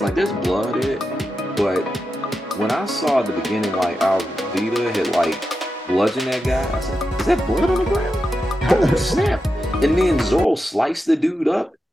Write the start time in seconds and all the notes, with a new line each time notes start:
Already playing: G#2 D#3 A#3 B3 C#4 F#4, riser
0.00 G#3 D#4 F#4 B4 C#5 A#5
0.07 F#4, kick, closed hi-hat
0.17 G#3 C#4 G#4 B4 D#5 E5
0.26 C#3 D#4 E4 C#5, closed hi-hat
0.36 C#4 G#4 B4 D#5 E5
0.45 C#4 G#4 C#5, kick, snare, closed hi-hat
0.55 B4
0.63 C#4 G#4 B4 C#5 D#5 E5, closed hi-hat
0.73 C#4 D#4 G#4 B4 D#5 E5, high woodblock
0.82 G#4, kick, snare, closed hi-hat
0.92 C#4 G#4 B4 D#5 E5
1.01 D#4 C#5 D#5, open hi-hat, high woodblock
1.11 C#4 G#4 B4 D#5 E5
1.20 G#4, kick, snare, closed hi-hat
1.30 B4
1.38 C#4 D#4 G#4 B4 C#5 D#5 E5, closed hi-hat
1.49 C#4 G#4 B4 D#5 E5
1.57 B3 G#4 B4, kick, snare, closed hi-hat
1.67 C#4 G#4 B4 D#5 E5
1.76 C#5, closed hi-hat, high woodblock
1.86 B3 C#4 G#4 B4 D#5 E5
1.95 C#4 G#4 B4 D#5 E5, kick, snare, closed hi-hat
2.05 B4
2.13 C#4 G#4 B4 C#5 D#5 E5, closed hi-hat
2.23 C#4 G#4 B4 D#5 E5, high woodblock
2.32 C#4 C#5, kick, snare, closed hi-hat
2.42 C#4 G#4 B4 D#5 E5
2.51 C#5, open hi-hat, high woodblock
2.61 B3 C#4 G#4 B4 D#5 E5
2.70 G#4 D#5, kick, snare, closed hi-hat
2.80 B4
2.88 C#4 G#4 B4 C#5 D#5 E5, closed hi-hat
2.98 C#4 G#4 B4 D#5 E5
3.07 G#4, kick, snare, closed hi-hat
3.17 D#4 E4 B4 D#5 F#5 B5
3.26 E2 D#3 G#3 F#4 B4, closed hi-hat
3.36 E4 B4 D#5 F#5 G#5
3.45 B3 F#4 B4, kick, snare, closed hi-hat
3.55 G#4
3.63 E4 B4 D#5 F#5 B5, snare, closed hi-hat
3.73 C#4 E4 B4 C#5 D#5 F#5 C#6, high woodblock
3.82 F#4, kick, snare, closed hi-hat
3.92 E4 G#4 B4 D#5 F#5 G#5
4.01 C#4 B4 C#5, snare, open hi-hat, high woodblock
4.11 E4 B4 D#5 F#5 C#6
4.20 E4 F#4 G#5, kick, snare, closed hi-hat
4.30 G#4
4.38 C#4 E4 B4 C#5 D#5 F#5 G#5, snare, closed hi-hat
4.48 E4 B4 D#5 F#5 G#5
4.57 B3 F#4 B4, kick, snare, closed hi-hat
4.67 E4 G#4 B4 D#5 F#5 B5
4.76 B4, snare, closed hi-hat, high woodblock
4.86 B3 E4 B4 D#5 F#5 G#5
4.95 E4 B4 D#5 F#5 G#5, kick, snare, closed hi-hat
5.05 G#4, snare
5.13 E4 B4 D#5 F#5 B5, snare, closed hi-hat
5.23 E4 B4 D#5 F#5 C#6, snare, high woodblock
5.32 B3 F#4 B4, kick, snare, closed hi-hat
5.42 E4 G#4 B4 D#5 F#5 G#5, snare
5.51 B4, snare, open hi-hat, high woodblock
5.61 B3 E4 B4 D#5 F#5 C#6, snare
5.88 B3 B4
6.07 snare
6.17 D#4 D#5, snare
6.32 snare
6.45 F#1 B3 F#4 B4 C#5 E5 G#5 B5, kick, closed hi-hat, crash, impact
6.55 B4
6.63 F#1 F#4 C#5 E5 G#5 C#6, closed hi-hat
6.73 F#1 C#4 F#4 C#5 E5 G#5 B5, high woodblock
6.82 B4, closed hi-hat
6.92 F#1 F#4 C#5 E5 G#5 B5
7.01 C#4 F#4 C#5, closed hi-hat, high woodblock
7.11 F#1 F#4 B4 C#5 E5 G#5 B5
7.20 F#1 F#4 C#5 E5 G#5 B5, clap, closed hi-hat
7.30 B4
7.38 F#1 C#4 F#4 C#5 E5 G#5 A#5, closed hi-hat
7.49 F#1 F#4 C#5 E5 G#5 B5
7.57 A#3 A#4 B4, closed hi-hat
7.67 F#1 F#4 C#5 E5 G#5 C#6
7.76 F#4, closed hi-hat, high woodblock
7.86 F#1 A#3 F#4 A#4 B4 C#5 E5 G#5 B5
7.95 F#1 F#4 C#5 E5 G#5 B5, closed hi-hat
8.05 B4
8.13 F#1 F#4 C#5 E5 G#5 C#6, closed hi-hat
8.23 F#1 F#4 C#5 E5 G#5 B5, high woodblock
8.32 B3 B4, closed hi-hat
8.42 F#1 F#4 C#5 E5 G#5 B5
8.51 F#4, closed hi-hat, high woodblock
8.61 F#1 A#3 F#4 A#4 B4 C#5 E5 G#5 B5
8.70 F#1 F#4 C#5 E5 B5, clap, closed hi-hat
8.80 B4
8.88 F#1 B3 F#4 B4 C#5 E5 G#5 A#5, closed hi-hat
8.98 F#1 F#4 C#5 E5 G#5 B5
9.07 B4, closed hi-hat
9.17 F#2 C#4 F#4 C#5 E5 G#5 C#6
9.26 F#4, kick, closed hi-hat
9.36 F#1 F#4 B4 C#5 E5 G#5 B5
9.44 G#1 G#3 D#4 F#4 B4 C#5 D#5 A#5, kick, closed hi-hat
9.55 G#4
9.63 G#1 G#3 D#4 F#4 A#4 B4 C#5 B5, closed hi-hat
9.73 G#1 G#3 D#4 F#4 B4 C#5 D#5 C#6, high woodblock
9.82 G#4, closed hi-hat
9.92 G#1 G#3 D#4 F#4 A#4 B4 C#5 A#5
10.01 D#4 F#4 D#5, closed hi-hat, high woodblock
10.11 G#1 G#3 D#4 F#4 G#4 B4 C#5 C#6
10.20 G#1 G#3 D#4 F#4 B4 C#5 A#5, clap, closed hi-hat
10.30 G#4
10.38 G#1 G#3 D#4 E4 F#4 A#4 B4 C#5 E5 G#5, closed hi-hat